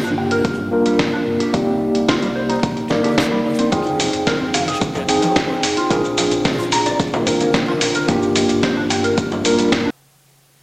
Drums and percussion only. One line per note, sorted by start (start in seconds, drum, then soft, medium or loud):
0.31 closed hi-hat soft
0.45 kick loud
0.45 closed hi-hat medium
0.86 closed hi-hat soft
0.99 kick loud
0.99 snare loud
0.99 closed hi-hat medium
1.40 closed hi-hat soft
1.54 kick loud
1.54 closed hi-hat medium
1.95 closed hi-hat soft
2.09 kick loud
2.09 snare loud
2.09 closed hi-hat medium
2.22 closed hi-hat soft
2.50 closed hi-hat soft
2.63 kick loud
2.63 closed hi-hat medium
2.77 closed hi-hat soft
2.90 kick medium
2.90 snare medium
3.04 closed hi-hat soft
3.18 kick loud
3.18 snare loud
3.18 closed hi-hat medium
3.59 closed hi-hat soft
3.72 kick loud
3.72 closed hi-hat medium
3.72 high bongo medium
3.72 shaker soft
3.86 shaker soft
4.00 open hi-hat loud
4.00 low conga medium
4.00 shaker medium
4.13 closed hi-hat soft
4.13 shaker soft
4.27 kick loud
4.27 snare loud
4.27 closed hi-hat medium
4.27 shaker soft
4.54 open hi-hat medium
4.54 high conga medium
4.54 shaker medium
4.68 closed hi-hat soft
4.68 shaker soft
4.81 kick loud
4.81 closed hi-hat medium
4.81 shaker soft
4.95 low conga medium
4.95 shaker soft
5.09 open hi-hat loud
5.09 shaker medium
5.22 closed hi-hat soft
5.22 shaker soft
5.36 kick loud
5.36 snare loud
5.36 closed hi-hat medium
5.36 shaker soft
5.63 open hi-hat loud
5.63 shaker medium
5.77 closed hi-hat soft
5.77 shaker soft
5.90 kick loud
5.90 closed hi-hat medium
5.90 high bongo medium
5.90 shaker soft
6.04 shaker soft
6.18 open hi-hat loud
6.18 low conga medium
6.18 shaker medium
6.31 closed hi-hat soft
6.31 shaker soft
6.45 kick loud
6.45 snare loud
6.45 closed hi-hat medium
6.45 shaker soft
6.72 open hi-hat medium
6.72 shaker medium
6.86 closed hi-hat soft
6.86 high bongo soft
6.86 shaker soft
7.00 kick loud
7.00 closed hi-hat medium
7.00 shaker soft
7.13 low conga medium
7.13 shaker soft
7.27 kick medium
7.27 open hi-hat medium
7.27 shaker medium
7.41 closed hi-hat soft
7.41 high conga medium
7.41 shaker soft
7.54 kick loud
7.54 snare loud
7.54 closed hi-hat medium
7.54 shaker soft
7.68 high conga medium
7.81 open hi-hat loud
7.81 shaker medium
7.95 closed hi-hat medium
7.95 high conga medium
7.95 shaker soft
8.08 kick loud
8.08 closed hi-hat medium
8.08 high bongo medium
8.08 shaker soft
8.22 shaker soft
8.35 open hi-hat loud
8.35 low conga medium
8.35 shaker medium
8.49 closed hi-hat soft
8.49 shaker soft
8.63 kick loud
8.63 snare loud
8.63 closed hi-hat medium
8.63 shaker soft
8.90 open hi-hat medium
8.90 high conga medium
8.90 shaker medium
9.04 closed hi-hat medium
9.04 shaker soft
9.18 kick loud
9.18 closed hi-hat medium
9.18 shaker soft
9.31 low conga medium
9.31 shaker soft
9.45 open hi-hat loud
9.45 shaker medium
9.59 closed hi-hat medium
9.59 shaker soft
9.72 kick loud
9.72 snare loud
9.72 closed hi-hat medium
9.72 shaker soft